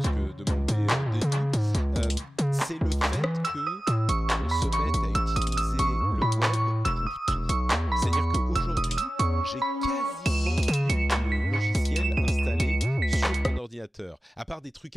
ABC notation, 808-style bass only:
X:1
M:4/4
L:1/16
Q:1/4=141
K:C#m
V:1 name="808-style bass" clef=bass
C,,2 z2 C,,2 G,,2 C,3/2 G,,3/2 C,3 G,,2 | C,,2 C,,2 z2 C,2 z2 C,,3 E,3 | z4 A,,2 A,,,3 E,,2 A,,,2 E,, A,,,2 | A,,,2 A,,,4 A,,,2 A,, A,,, A,,6 |
E,,,2 z2 E,,,2 B,,,2 E,,3/2 B,,,3/2 E,,3 B,,,2 | E,,,2 E,,,2 z2 E,,2 z8 | C,,2 E,, C,, C,2 C,,4- C,, G,,3 C,,2- | C,,2 C,, C,,2 E,, C,,2 C,3/2 C,,3/2 C,,3 C,,2 |]